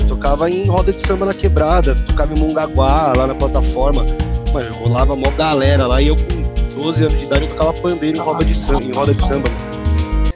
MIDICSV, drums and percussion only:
0, 0, Header, 1, 2, 480
1, 0, Start_track
1, 0, Tempo, 526316
1, 1906, Time_signature, 4, 2, 24, 8
1, 9401, End_track
2, 0, Start_track
2, 0, Title_t, "Drums"
2, 110, Note_on_c, 9, 82, 18
2, 201, Note_off_c, 9, 82, 0
2, 229, Note_on_c, 9, 82, 70
2, 321, Note_off_c, 9, 82, 0
2, 352, Note_on_c, 9, 82, 33
2, 443, Note_off_c, 9, 82, 0
2, 470, Note_on_c, 9, 82, 40
2, 561, Note_off_c, 9, 82, 0
2, 592, Note_on_c, 9, 82, 19
2, 683, Note_off_c, 9, 82, 0
2, 707, Note_on_c, 9, 36, 96
2, 711, Note_on_c, 9, 82, 68
2, 798, Note_off_c, 9, 36, 0
2, 802, Note_off_c, 9, 82, 0
2, 832, Note_on_c, 9, 82, 28
2, 923, Note_off_c, 9, 82, 0
2, 949, Note_on_c, 9, 26, 77
2, 953, Note_on_c, 9, 36, 99
2, 953, Note_on_c, 9, 82, 41
2, 1040, Note_off_c, 9, 26, 0
2, 1044, Note_off_c, 9, 36, 0
2, 1044, Note_off_c, 9, 82, 0
2, 1072, Note_on_c, 9, 82, 22
2, 1163, Note_off_c, 9, 82, 0
2, 1193, Note_on_c, 9, 82, 73
2, 1284, Note_off_c, 9, 82, 0
2, 1314, Note_on_c, 9, 82, 29
2, 1405, Note_off_c, 9, 82, 0
2, 1435, Note_on_c, 9, 82, 42
2, 1526, Note_off_c, 9, 82, 0
2, 1554, Note_on_c, 9, 82, 20
2, 1646, Note_off_c, 9, 82, 0
2, 1674, Note_on_c, 9, 82, 67
2, 1765, Note_off_c, 9, 82, 0
2, 1795, Note_on_c, 9, 82, 31
2, 1886, Note_off_c, 9, 82, 0
2, 1908, Note_on_c, 9, 36, 112
2, 1913, Note_on_c, 9, 82, 40
2, 1999, Note_off_c, 9, 36, 0
2, 2004, Note_off_c, 9, 82, 0
2, 2035, Note_on_c, 9, 82, 20
2, 2126, Note_off_c, 9, 82, 0
2, 2153, Note_on_c, 9, 82, 74
2, 2244, Note_off_c, 9, 82, 0
2, 2273, Note_on_c, 9, 82, 31
2, 2364, Note_off_c, 9, 82, 0
2, 2393, Note_on_c, 9, 82, 45
2, 2484, Note_off_c, 9, 82, 0
2, 2513, Note_on_c, 9, 82, 20
2, 2604, Note_off_c, 9, 82, 0
2, 2633, Note_on_c, 9, 82, 70
2, 2693, Note_off_c, 9, 82, 0
2, 2693, Note_on_c, 9, 82, 29
2, 2784, Note_off_c, 9, 82, 0
2, 2870, Note_on_c, 9, 26, 79
2, 2871, Note_on_c, 9, 36, 126
2, 2874, Note_on_c, 9, 82, 45
2, 2961, Note_off_c, 9, 26, 0
2, 2962, Note_off_c, 9, 36, 0
2, 2965, Note_off_c, 9, 82, 0
2, 2991, Note_on_c, 9, 82, 23
2, 3082, Note_off_c, 9, 82, 0
2, 3103, Note_on_c, 9, 36, 91
2, 3112, Note_on_c, 9, 82, 74
2, 3194, Note_off_c, 9, 36, 0
2, 3203, Note_off_c, 9, 82, 0
2, 3233, Note_on_c, 9, 82, 31
2, 3324, Note_off_c, 9, 82, 0
2, 3353, Note_on_c, 9, 82, 43
2, 3444, Note_off_c, 9, 82, 0
2, 3473, Note_on_c, 9, 82, 21
2, 3565, Note_off_c, 9, 82, 0
2, 3594, Note_on_c, 9, 82, 76
2, 3685, Note_off_c, 9, 82, 0
2, 3713, Note_on_c, 9, 82, 29
2, 3805, Note_off_c, 9, 82, 0
2, 3827, Note_on_c, 9, 36, 111
2, 3832, Note_on_c, 9, 82, 42
2, 3918, Note_off_c, 9, 36, 0
2, 3924, Note_off_c, 9, 82, 0
2, 3953, Note_on_c, 9, 82, 19
2, 4044, Note_off_c, 9, 82, 0
2, 4073, Note_on_c, 9, 82, 80
2, 4164, Note_off_c, 9, 82, 0
2, 4193, Note_on_c, 9, 82, 33
2, 4223, Note_off_c, 9, 82, 0
2, 4223, Note_on_c, 9, 82, 26
2, 4251, Note_off_c, 9, 82, 0
2, 4251, Note_on_c, 9, 82, 21
2, 4282, Note_off_c, 9, 82, 0
2, 4282, Note_on_c, 9, 82, 18
2, 4310, Note_off_c, 9, 82, 0
2, 4310, Note_on_c, 9, 82, 39
2, 4402, Note_off_c, 9, 82, 0
2, 4429, Note_on_c, 9, 82, 22
2, 4521, Note_off_c, 9, 82, 0
2, 4546, Note_on_c, 9, 36, 93
2, 4637, Note_off_c, 9, 36, 0
2, 4669, Note_on_c, 9, 82, 30
2, 4760, Note_off_c, 9, 82, 0
2, 4785, Note_on_c, 9, 26, 77
2, 4789, Note_on_c, 9, 36, 121
2, 4789, Note_on_c, 9, 82, 43
2, 4876, Note_off_c, 9, 26, 0
2, 4880, Note_off_c, 9, 36, 0
2, 4880, Note_off_c, 9, 82, 0
2, 4908, Note_on_c, 9, 82, 22
2, 4999, Note_off_c, 9, 82, 0
2, 5029, Note_on_c, 9, 82, 82
2, 5120, Note_off_c, 9, 82, 0
2, 5150, Note_on_c, 9, 82, 31
2, 5241, Note_off_c, 9, 82, 0
2, 5269, Note_on_c, 9, 82, 44
2, 5360, Note_off_c, 9, 82, 0
2, 5391, Note_on_c, 9, 82, 10
2, 5469, Note_off_c, 9, 82, 0
2, 5469, Note_on_c, 9, 82, 13
2, 5508, Note_off_c, 9, 82, 0
2, 5508, Note_on_c, 9, 82, 75
2, 5599, Note_off_c, 9, 82, 0
2, 5628, Note_on_c, 9, 82, 31
2, 5720, Note_off_c, 9, 82, 0
2, 5745, Note_on_c, 9, 36, 96
2, 5749, Note_on_c, 9, 82, 40
2, 5836, Note_off_c, 9, 36, 0
2, 5840, Note_off_c, 9, 82, 0
2, 5870, Note_on_c, 9, 82, 20
2, 5961, Note_off_c, 9, 82, 0
2, 5990, Note_on_c, 9, 82, 76
2, 6081, Note_off_c, 9, 82, 0
2, 6109, Note_on_c, 9, 82, 32
2, 6200, Note_off_c, 9, 82, 0
2, 6230, Note_on_c, 9, 82, 44
2, 6321, Note_off_c, 9, 82, 0
2, 6350, Note_on_c, 9, 82, 19
2, 6441, Note_off_c, 9, 82, 0
2, 6470, Note_on_c, 9, 82, 66
2, 6561, Note_off_c, 9, 82, 0
2, 6590, Note_on_c, 9, 82, 31
2, 6681, Note_off_c, 9, 82, 0
2, 6705, Note_on_c, 9, 26, 68
2, 6705, Note_on_c, 9, 36, 115
2, 6709, Note_on_c, 9, 82, 20
2, 6740, Note_off_c, 9, 82, 0
2, 6740, Note_on_c, 9, 82, 24
2, 6769, Note_off_c, 9, 82, 0
2, 6769, Note_on_c, 9, 82, 31
2, 6796, Note_off_c, 9, 26, 0
2, 6796, Note_off_c, 9, 36, 0
2, 6800, Note_off_c, 9, 82, 0
2, 6800, Note_on_c, 9, 82, 37
2, 6830, Note_off_c, 9, 82, 0
2, 6830, Note_on_c, 9, 82, 22
2, 6922, Note_off_c, 9, 82, 0
2, 6948, Note_on_c, 9, 36, 96
2, 6950, Note_on_c, 9, 82, 76
2, 7039, Note_off_c, 9, 36, 0
2, 7041, Note_off_c, 9, 82, 0
2, 7072, Note_on_c, 9, 82, 30
2, 7163, Note_off_c, 9, 82, 0
2, 7191, Note_on_c, 9, 82, 41
2, 7282, Note_off_c, 9, 82, 0
2, 7312, Note_on_c, 9, 82, 22
2, 7403, Note_off_c, 9, 82, 0
2, 7431, Note_on_c, 9, 82, 77
2, 7522, Note_off_c, 9, 82, 0
2, 7552, Note_on_c, 9, 82, 30
2, 7643, Note_off_c, 9, 82, 0
2, 7668, Note_on_c, 9, 46, 59
2, 7670, Note_on_c, 9, 36, 97
2, 7672, Note_on_c, 9, 82, 41
2, 7759, Note_off_c, 9, 46, 0
2, 7762, Note_off_c, 9, 36, 0
2, 7763, Note_off_c, 9, 82, 0
2, 7787, Note_on_c, 9, 46, 25
2, 7791, Note_on_c, 9, 82, 20
2, 7878, Note_off_c, 9, 46, 0
2, 7882, Note_off_c, 9, 82, 0
2, 7910, Note_on_c, 9, 82, 74
2, 8001, Note_off_c, 9, 82, 0
2, 8031, Note_on_c, 9, 82, 31
2, 8122, Note_off_c, 9, 82, 0
2, 8147, Note_on_c, 9, 46, 54
2, 8151, Note_on_c, 9, 82, 39
2, 8238, Note_off_c, 9, 46, 0
2, 8242, Note_off_c, 9, 82, 0
2, 8267, Note_on_c, 9, 46, 27
2, 8359, Note_off_c, 9, 46, 0
2, 8382, Note_on_c, 9, 36, 107
2, 8391, Note_on_c, 9, 82, 64
2, 8473, Note_off_c, 9, 36, 0
2, 8482, Note_off_c, 9, 82, 0
2, 8506, Note_on_c, 9, 46, 35
2, 8510, Note_on_c, 9, 82, 30
2, 8597, Note_off_c, 9, 46, 0
2, 8601, Note_off_c, 9, 82, 0
2, 8624, Note_on_c, 9, 36, 95
2, 8626, Note_on_c, 9, 26, 74
2, 8626, Note_on_c, 9, 46, 63
2, 8630, Note_on_c, 9, 82, 44
2, 8715, Note_off_c, 9, 36, 0
2, 8718, Note_off_c, 9, 26, 0
2, 8718, Note_off_c, 9, 46, 0
2, 8722, Note_off_c, 9, 82, 0
2, 8746, Note_on_c, 9, 46, 40
2, 8750, Note_on_c, 9, 82, 22
2, 8837, Note_off_c, 9, 46, 0
2, 8841, Note_off_c, 9, 82, 0
2, 8869, Note_on_c, 9, 82, 72
2, 8960, Note_off_c, 9, 82, 0
2, 8985, Note_on_c, 9, 46, 28
2, 8989, Note_on_c, 9, 82, 28
2, 9021, Note_off_c, 9, 82, 0
2, 9021, Note_on_c, 9, 82, 23
2, 9050, Note_off_c, 9, 82, 0
2, 9050, Note_on_c, 9, 82, 18
2, 9076, Note_off_c, 9, 46, 0
2, 9081, Note_off_c, 9, 82, 0
2, 9081, Note_on_c, 9, 82, 16
2, 9105, Note_on_c, 9, 46, 62
2, 9109, Note_off_c, 9, 82, 0
2, 9109, Note_on_c, 9, 82, 44
2, 9196, Note_off_c, 9, 46, 0
2, 9200, Note_off_c, 9, 82, 0
2, 9229, Note_on_c, 9, 82, 21
2, 9321, Note_off_c, 9, 82, 0
2, 9350, Note_on_c, 9, 82, 72
2, 9401, Note_off_c, 9, 82, 0
2, 9401, End_track
0, 0, End_of_file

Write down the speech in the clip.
Eu tocava em roda de samba na quebrada, tocava em Mongaguá, lá na plataforma. Mano, rolava mó galera lá e eu com 12 anos de idade, eu tocava pandeiro em roda de samba, em roda de samba mano.